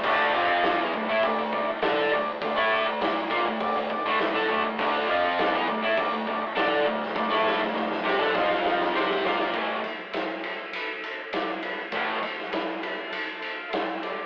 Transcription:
<<
  \new Staff \with { instrumentName = "Transistor combo organ" } { \time 4/4 \key a \minor \tempo 4 = 101 << { r1 | r1 | r1 | r4. c'''16 b''16 a''8 g''16 f''16 e''8 d''8 |
r1 | r4. c'''8 a''8. f''16 e''8 d''8 | } \\ { <d' a' d''>8 <d' a' d''>8 <d' a' d''>8 <d' a' b'>8 <d' a' d''>8 <d' a' d''>8 <d' a' c''>8 <d' a' d''>8 | <d' a' c''>8 <d' a' d''>8 <d' a' d''>8 <d' a' d''>8 <d' a' d''>8 <d' a' d''>8 <d' a' b'>8 <d' a' d''>8 | <d' a' e''>8 <d' a' f''>8 <d' a' d''>8 <d' a' d''>8 <d' a' d''>8 <d' a' d''>8 <d' a' d''>8 <d' a' f''>8 | <d' a' d''>8 <d' a' f''>8 <d' a' f''>8 <d' a' d''>8 <c' f' c''>8 <c' f' g'>8 <d' a' d''>8 <d' a' c''>8 |
<e' a' c''>8 <e' a' c''>8 <e' a' c''>8 <e' a' c''>8 <e' a' b'>8 <e' a' c''>8 <e' a' d''>8 <e' a' b'>8 | <e' a' b'>8 <e' a' c''>8 <e' a' b'>8 <e' a' b'>8 <e' a' c''>8 <e' a' c''>8 <e' a' c''>8 <e' a' c''>8 | } >> }
  \new Staff \with { instrumentName = "Distorted electric guitar" } { \time 4/4 \key a \minor <d a d'>8 <f c' f'>8. <e b>16 <d a>16 <a e'>16 <d a>16 <d a>16 <d a>16 r16 <d' a' d''>8 <d a>8 | <d a>16 <a e' a'>8 <d a>16 <d a>8 <bes f'>16 <d a>8 <d a>16 r16 <d a>16 <d a>16 <d' a'>16 <d a>16 <d a>16 | <d a d'>8 <f c' f'>8. <e b>16 <d a>16 <a e'>16 <d a>16 <d a>16 <d a>16 r16 <d' a' d''>8 <d a>8 | <d a>16 <a e' a'>8 <d a>16 <d a>8 <c' g'>16 <d' a'>16 <f c' f'>4 <c' g' c''>8 <bes f' bes'>8 |
<a, e a>8 r2. r8 | <a, e a>8 r2. r8 | }
  \new DrumStaff \with { instrumentName = "Drums" } \drummode { \time 4/4 <cymc bd>4 <hho sn>8 bd8 <hho bd>8 bd8 <hho sn>4 | <hho bd>4 <hho sn>8 bd8 <hho bd>8 bd8 <hho sn>4 | <hho bd>4 <hho sn>8 bd8 <hho bd>8 bd8 <hho sn>8. sn16 | <bd sn>16 sn16 sn16 sn16 sn16 sn16 sn16 sn16 <bd sn>16 sn16 sn16 sn16 sn16 sn16 sn16 sn16 |
<bd cymr>8 cymr8 <cymr sn>8 cymr8 cymr8 cymr8 <cymr sn>8 cymr8 | <bd cymr>8 cymr16 sn16 <cymr sn>8 cymr8 cymr8 cymr8 <cymr sn>8 cymr8 | }
>>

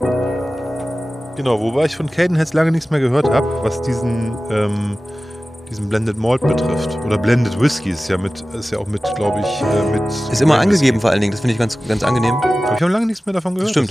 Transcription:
<<
  \new Staff \with { instrumentName = "Upright piano" } { \time 4/4 \key b \major \tempo 4 = 75 << { r1 | r1 | r2. r16 <cis'' fis''>16 <dis'' gis''>16 <cis'' fis''>16~ | <cis'' fis''>16 r2 r8. <gis'' cis'''>16 <fis'' b''>8 <dis'' gis''>16 | } \\ { r1 | r1 | r1 | r2. r8 <fis' fis''>8 | } >> }
  \new Staff \with { instrumentName = "Upright piano" } { \time 4/4 \key b \major <b,, fis, b fis' dis''>1 | <e, b, b gis' e''>1 | <dis, dis b fis' dis''>1 | <cis, gis, cis' e' dis''>1 | }
>>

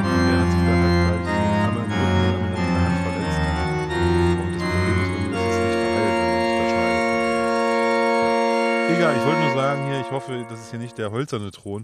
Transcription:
<<
  \new Staff \with { instrumentName = "Pipe organ" } { \time 4/4 \key bes \minor \tempo 4 = 41 << { c'''4 bes''8 aes''8 a''4 bes''8 c'''8 | <bes' des'' f''>1 | } \\ { c'8 f'8 ees'8 bes8 c'16 des'16 ees'16 ges'16 f'8 ees'16 des'16 | f'1 | } >> }
  \new Staff \with { instrumentName = "Pipe organ" } { \clef bass \time 4/4 \key bes \minor <f, f>4 <aes, aes>8 <ges, ges>8 <f, f>8 <ees, ees>8 <f, f>8 <ges, ges>8 | bes1 | }
>>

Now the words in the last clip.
Und der hat sich da halt gleich äh, einmal im Rücken und einmal dann an der Hand verletzt. Und das Problem ist irgendwie, dass das nicht verheilt, wenn man sich da schneidet. Und dann, ja. Egal, ich wollte nur sagen hier, ich hoffe, das ist hier nicht der hölzerne Thron